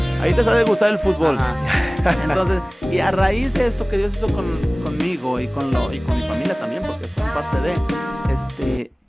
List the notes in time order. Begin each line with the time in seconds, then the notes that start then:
Already playing: C2 F3 C4 D#4 F4 A#4 D5
0.27 F4, kick
0.32 D#4
0.53 snare, ride
0.66 snare, hi-hat pedal, ride
1.03 D2 D4
1.25 ride
1.39 D2 C4, kick, ride
1.73 F3 C4 D4 D#4 F4, kick
1.97 kick, ride
2.10 A#1 F3 A#3 C4 D4 D#4 C5, snare, hi-hat pedal, ride
2.47 kick
2.71 ride
2.82 F1 F3 G#3 C4 D#4 G4, ride
3.19 F1, kick
3.43 snare, ride
3.55 G4 C5, snare, hi-hat pedal, ride
3.79 G#4 D5
4.14 A#4 D#5, ride
4.26 A#1 F3 A#3 B3 D4 G#4, kick, ride
4.62 B1 F3 A#3 B3 D4 A#4, kick
4.86 ride
5.00 snare, hi-hat pedal, ride
5.23 F4 A#4
5.36 G#1 G#4 D5
5.59 B4 F5, ride
5.71 D#2 D#3 G3 A#3 F4 G4 D5, kick, ride
6.08 D#4, kick
6.32 snare, ride
6.45 snare, hi-hat pedal, ride
6.82 F2 D4
7.04 ride
7.18 D#2 A#3, kick, ride
7.52 D#3 G3 A#3 D4 G4, kick
7.75 kick, ride
7.89 D#3 G3 A#3 D4 A#4, snare, hi-hat pedal, ride
8.25 C2, kick
8.50 ride
8.61 A#1 C#3 G#3 A#3 C4 F4, ride